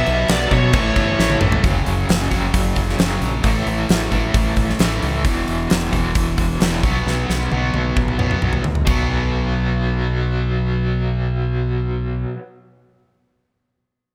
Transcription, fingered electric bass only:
0.07 0.23 B1 medium
0.29 0.46 B1 loud
0.52 0.75 B2 loud
0.74 0.90 A1 medium
0.96 1.13 G1 medium
1.19 1.35 A1 medium
1.41 1.58 A1 loud
1.64 1.82 F#1 loud
1.86 2.05 F#1 medium
2.09 2.27 F#1 medium
2.32 2.50 F#1 medium
2.54 2.72 F#1 medium
2.77 2.95 F#1 medium
2.99 3.17 F#1 medium
3.21 3.40 A#1 medium
3.44 3.62 A1 medium
3.67 3.85 A1 medium
3.89 4.08 A1 medium
4.12 4.30 A1 medium
4.34 4.71 A1 medium
4.80 4.98 A1 medium
5.03 5.26 C#2 medium
5.25 5.43 E1 medium
5.48 5.66 E1 medium
5.71 5.89 E1 medium
5.93 6.11 E1 medium
6.15 6.34 E1 medium
6.38 6.56 E1 medium
6.61 6.80 E1 medium
6.83 7.02 B1 medium
7.06 7.25 B1 medium
7.29 7.47 B1 medium
7.52 7.70 B1 medium
7.74 7.92 B1 medium
7.97 8.34 B1 medium
8.42 8.61 B1 medium
8.64 8.83 D2 medium
8.87 12.24 B1 medium

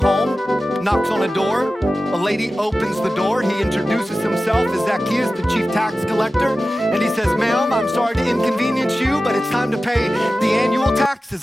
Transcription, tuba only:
0.01 0.26 G1 medium
0.46 0.71 D2 medium
0.91 1.16 F1 medium
1.37 1.61 F#1 medium
1.82 2.07 G1 medium
2.26 2.51 D2 medium
2.71 2.96 D2 medium
3.17 3.42 A1 medium
3.63 3.88 D2 medium
4.09 4.33 A1 medium
4.54 4.78 F2 medium
4.98 5.23 C2 medium
5.43 5.68 F2 medium
5.89 6.09 C2 medium
6.11 6.31 D2 medium
6.33 6.58 D2 medium
6.78 7.03 A1 medium
7.24 7.49 D2 medium
7.69 7.94 E2 medium
8.15 8.39 F2 medium
8.59 8.84 C2 medium
9.05 9.30 G2 medium
9.50 9.75 D2 medium
9.96 10.21 D2 medium
10.40 10.66 A1 medium
10.86 11.06 D2 medium

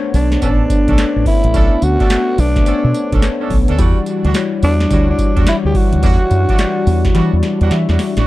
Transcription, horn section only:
0.42 0.63 C#4 medium
0.42 0.63 D4 medium
0.42 0.63 A4 medium
0.88 1.04 C#4 medium
0.88 1.04 D4 medium
0.88 1.04 A4 medium
1.54 1.75 C#4 loud
1.54 1.75 D4 medium
1.54 1.75 A4 loud
2.00 2.16 C#4 medium
2.00 2.16 D4 medium
2.00 2.16 A4 medium
2.66 2.87 C#4 medium
2.66 2.88 D4 medium
2.66 2.88 A4 medium
3.12 3.28 C#4 medium
3.12 3.28 D4 medium
3.12 3.28 A4 medium
3.40 3.56 C#4 medium
3.40 3.56 D4 medium
3.40 3.56 A4 medium
3.68 3.84 C#4 medium
3.68 3.77 D4 medium
3.68 3.84 A4 medium
3.78 4.00 G3 loud
3.78 4.00 D4 medium
3.78 4.00 F#4 loud
4.24 4.40 G3 medium
4.24 4.40 D4 medium
4.24 4.40 F#4 medium
4.90 5.12 G3 medium
4.90 5.12 D4 medium
4.90 5.12 F#4 medium
5.36 5.52 G3 medium
5.36 5.52 D4 medium
5.36 5.53 F#4 medium
6.03 6.24 G3 loud
6.03 6.24 D4 medium
6.03 6.24 F#4 loud
6.49 6.64 G3 medium
6.49 6.65 D4 medium
6.49 6.65 F#4 medium
7.15 7.36 G3 medium
7.15 7.36 D4 medium
7.15 7.36 F#4 medium
7.61 7.77 G3 medium
7.61 7.77 D4 medium
7.61 7.77 F#4 medium
7.89 8.05 G3 medium
7.89 8.05 D4 medium
7.89 8.05 F#4 medium
8.17 8.27 G3 medium
8.17 8.26 D4 medium
8.17 8.27 F#4 medium

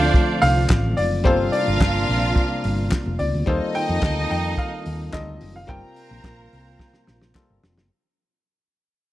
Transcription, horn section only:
0.00 0.94 A3 medium
0.00 0.94 F4 medium
0.00 0.94 C5 loud
1.25 3.16 F3 medium
1.25 3.16 D4 medium
1.25 3.16 A#4 loud
3.47 5.37 A#3 medium
3.47 5.37 A4 medium
3.47 5.37 D#5 loud
5.69 7.59 A#3 medium
5.69 7.59 F4 medium
5.69 7.59 C5 loud

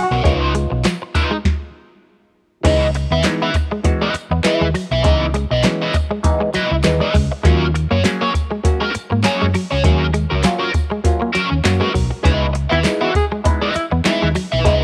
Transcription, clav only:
0.03 0.22 F#4 loud
0.24 2.60 B3 medium
0.24 2.61 D#4 soft
0.24 2.61 F4 medium
0.24 1.70 C#5 loud
2.63 2.90 E3 medium
2.63 2.90 G#3 medium
2.63 2.90 B3 medium
2.63 2.91 D#4 loud
3.23 3.50 E3 medium
3.23 3.50 G#3 medium
3.23 3.50 B3 loud
3.23 3.51 D#4 loud
3.83 4.10 E3 medium
3.83 4.10 G#3 medium
3.83 4.10 B3 medium
3.83 4.11 F#4 loud
4.43 4.70 E3 medium
4.43 4.70 G#3 medium
4.43 4.70 B3 medium
4.43 4.70 E4 loud
5.03 5.29 E3 medium
5.03 5.30 G#3 medium
5.03 5.30 B3 medium
5.03 5.30 D#4 loud
5.63 5.90 E3 medium
5.63 5.90 G#3 medium
5.63 5.90 B3 medium
5.63 5.91 C#4 loud
6.23 6.50 E3 medium
6.23 6.50 G#3 medium
6.23 6.50 B3 medium
6.23 6.50 D#4 loud
6.83 7.10 E3 medium
6.83 7.10 G#3 medium
6.83 7.10 B3 medium
6.83 7.10 D#4 medium
7.43 7.70 F#3 medium
7.43 7.70 A#3 medium
7.43 7.70 C#4 medium
7.43 7.70 F4 loud
8.03 8.30 F#3 loud
8.03 8.30 A#3 medium
8.03 8.30 C#4 medium
8.03 8.31 G#4 loud
8.63 8.90 F#3 medium
8.63 8.90 A#3 medium
8.63 8.90 C#4 medium
8.63 8.91 F#4 medium
9.24 9.50 F#3 medium
9.24 9.50 A#3 medium
9.24 9.50 C#4 medium
9.24 9.51 G#4 loud
9.84 10.10 F#3 medium
9.84 10.10 A#3 medium
9.84 10.10 C#4 medium
9.84 10.10 G#4 loud
10.44 10.70 F#3 loud
10.44 10.70 A#3 medium
10.44 10.71 C#4 medium
10.44 10.71 F4 loud
11.04 11.30 F#3 medium
11.04 11.30 A#3 medium
11.04 11.31 C#4 medium
11.04 11.31 F4 loud
11.64 11.90 F#3 medium
11.64 11.91 A#3 medium
11.64 11.91 C#4 medium
11.64 11.91 F#4 loud
11.64 11.80 C#5 medium
11.81 11.94 B4 medium
11.94 12.22 A#4 medium
12.23 12.50 G#3 loud
12.23 12.50 B3 medium
12.23 12.51 D#4 medium
12.23 12.51 E4 loud
12.83 13.10 G#3 loud
12.83 13.10 B3 medium
12.83 13.11 D#4 loud
12.83 13.11 E4 loud
13.44 13.71 G#3 medium
13.44 13.71 B3 medium
13.44 13.71 D#4 medium
13.44 13.72 E4 loud
14.04 14.31 G#3 medium
14.04 14.31 B3 medium
14.04 14.32 D#4 medium
14.04 14.32 E4 loud
14.64 14.84 G#3 medium
14.64 14.84 B3 medium
14.64 14.84 D#4 medium
14.64 14.84 E4 loud

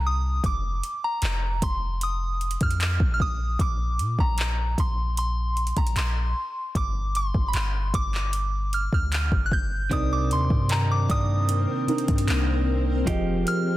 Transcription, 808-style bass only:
0.00 0.40 C2 loud
0.44 0.81 F1 loud
1.22 1.60 F1 loud
1.62 2.57 F1 loud
2.61 2.99 F2 medium
3.00 3.57 A#1 loud
3.59 4.00 A#1 loud
3.99 4.17 A#2 medium
4.19 4.75 A#1 loud
4.78 5.73 A#1 loud
5.77 5.95 A#1 loud
5.96 6.34 A#1 loud
6.75 7.32 G1 loud
7.35 7.53 G1 loud
7.54 7.92 G1 loud
7.94 8.88 G1 loud
8.93 9.30 D2 loud
9.32 9.89 G1 medium
9.91 10.32 C2 loud
10.30 10.49 D#2 loud
10.50 11.07 G2 loud
11.10 11.66 G2 loud
12.08 12.27 G2 loud
12.28 13.04 C2 loud
13.07 13.45 F1 loud

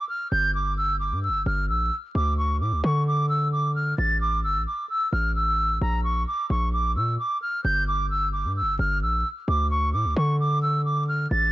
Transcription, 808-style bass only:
0.32 1.13 G1 loud
1.12 1.31 G2 loud
1.29 1.45 G1 loud
1.46 1.71 G1 loud
1.69 1.91 A#1 loud
2.15 2.62 D2 loud
2.61 2.74 A2 loud
2.72 2.83 D2 loud
2.84 3.94 D3 loud
3.98 4.45 A1 loud
4.44 4.57 G1 loud
4.55 4.66 A1 loud
5.13 5.79 A1 loud
5.81 6.25 A#1 loud
6.50 6.97 A#1 loud
6.96 7.18 A#2 loud
7.65 8.46 G1 loud
8.45 8.63 G2 loud
8.62 8.78 G1 loud
8.79 9.04 G1 loud
9.02 9.24 A#1 loud
9.48 9.95 D2 loud
9.94 10.07 A2 loud
10.05 10.16 D2 loud
10.17 11.27 D3 loud
11.31 11.52 A1 loud

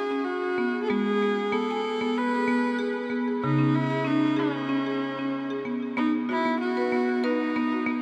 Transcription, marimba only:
0.00 0.11 G#4 medium
0.11 0.42 C#4 medium
0.44 0.57 G#4 medium
0.58 0.89 B3 medium
0.90 3.40 G#3 medium
0.90 1.21 B3 medium
1.22 1.53 G#4 medium
1.52 1.69 B3 medium
1.71 2.02 G#5 medium
2.01 2.33 B3 medium
2.35 2.48 G#4 medium
2.48 2.79 B3 medium
2.79 3.11 G#4 medium
3.10 3.28 B3 medium
3.28 3.60 G#4 medium
3.44 5.93 C#3 medium
3.59 3.91 C#4 medium
3.90 4.06 G#4 medium
4.04 4.37 C#4 medium
4.37 4.69 G#4 medium
4.69 4.87 C#4 medium
4.86 5.19 G#4 medium
5.19 5.50 C#4 medium
5.50 5.65 G#4 medium
5.65 5.96 B3 medium
5.97 6.29 B3 medium
6.29 6.46 F#4 medium
6.45 6.77 B3 medium
6.77 6.92 B4 medium
6.92 7.24 B3 medium
7.24 7.55 B4 medium
7.56 7.73 B3 medium
7.72 7.87 F#4 medium
7.87 8.02 B3 medium

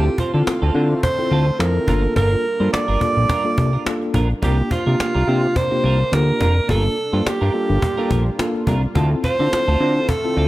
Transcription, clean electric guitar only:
0.06 muted clean electric guitar stroke soft
0.18 0.30 C4 medium
0.18 0.31 F4 medium
0.18 0.31 C5 medium
0.34 0.44 C4 medium
0.34 0.44 F4 medium
0.34 0.43 A4 medium
0.62 0.73 C4 medium
0.62 0.74 F4 medium
0.62 0.74 A4 medium
0.74 0.87 C4 medium
0.74 0.87 F4 medium
0.74 0.88 C5 medium
0.90 muted clean electric guitar stroke medium
1.19 muted clean electric guitar stroke soft
1.31 1.47 C4 medium
1.31 1.47 F4 medium
1.31 1.46 A4 loud
1.47 muted clean electric guitar stroke soft
1.75 muted clean electric guitar stroke medium
1.87 2.03 D4 medium
1.87 2.04 F4 medium
1.87 2.02 A#4 loud
2.04 muted clean electric guitar stroke soft
2.16 2.32 D4 loud
2.16 2.32 F4 medium
2.16 2.31 A#4 loud
2.32 muted clean electric guitar stroke medium
2.44 muted clean electric guitar stroke soft
2.60 2.71 D4 soft
2.60 2.70 F4 medium
2.60 2.70 C5 medium
2.72 muted clean electric guitar stroke soft
2.88 2.99 D4 medium
2.88 3.00 F4 medium
2.88 3.01 A#4 medium
3.01 muted clean electric guitar stroke soft
3.17 muted clean electric guitar stroke soft
3.29 3.45 D4 medium
3.29 3.45 F4 medium
3.29 3.44 A#4 loud
3.45 muted clean electric guitar stroke medium
3.57 muted clean electric guitar stroke soft
3.73 3.84 D4 soft
3.73 3.84 F4 medium
3.73 3.83 A#4 medium
3.86 muted clean electric guitar stroke soft
4.02 muted clean electric guitar stroke soft
4.14 4.30 D4 medium
4.14 4.30 F4 loud
4.14 4.28 A#4 loud
4.30 muted clean electric guitar stroke medium
4.42 4.58 D4 loud
4.42 4.58 F4 loud
4.42 4.57 A#4 loud
4.58 muted clean electric guitar stroke soft
4.71 4.83 D4 medium
4.71 4.83 F4 medium
4.71 4.84 C5 medium
4.86 4.97 D4 medium
4.86 4.97 F4 medium
4.86 4.96 A#4 medium
4.99 muted clean electric guitar stroke soft
5.14 5.26 D4 medium
5.14 5.27 F4 medium
5.14 5.27 A#4 medium
5.27 5.39 D4 medium
5.27 5.40 F4 medium
5.27 5.40 C5 medium
5.71 muted clean electric guitar stroke medium
5.84 6.00 D4 medium
5.84 6.00 F4 loud
5.84 5.99 A#4 loud
6.00 muted clean electric guitar stroke soft
6.28 muted clean electric guitar stroke soft
6.40 6.56 D4 medium
6.40 6.56 F4 medium
6.40 6.55 A#4 loud
6.56 muted clean electric guitar stroke soft
6.69 6.84 D4 loud
6.69 6.85 F4 loud
6.69 6.83 A#4 loud
6.84 muted clean electric guitar stroke soft
6.97 muted clean electric guitar stroke soft
7.12 7.23 D4 medium
7.12 7.23 F4 medium
7.12 7.22 C5 medium
7.25 muted clean electric guitar stroke soft
7.41 7.52 D4 medium
7.41 7.53 F4 medium
7.41 7.53 A#4 medium
7.54 muted clean electric guitar stroke soft
7.69 muted clean electric guitar stroke soft
7.82 muted clean electric guitar stroke soft
7.97 8.09 D4 medium
7.97 8.10 F4 medium
7.97 8.10 A#4 medium
8.10 8.22 D4 medium
8.10 8.23 F4 medium
8.10 8.23 A#4 medium
8.26 muted clean electric guitar stroke medium
8.55 muted clean electric guitar stroke soft
8.67 8.83 D4 medium
8.67 8.83 F4 medium
8.67 8.81 A#4 medium
8.83 muted clean electric guitar stroke soft
8.95 9.11 C4 medium
8.95 9.11 F4 loud
8.95 9.10 A4 loud
9.11 muted clean electric guitar stroke soft
9.23 9.36 C4 medium
9.23 9.36 F4 medium
9.23 9.37 C5 medium
9.39 9.50 C4 medium
9.39 9.50 F4 medium
9.39 9.49 A4 medium
9.67 9.79 C4 medium
9.67 9.80 F4 medium
9.67 9.80 A4 medium
9.80 9.92 C4 medium
9.80 9.93 F4 medium
9.80 9.93 C5 medium
10.24 muted clean electric guitar stroke soft
10.36 10.47 C4 medium
10.36 10.47 F4 medium
10.36 10.47 A4 loud

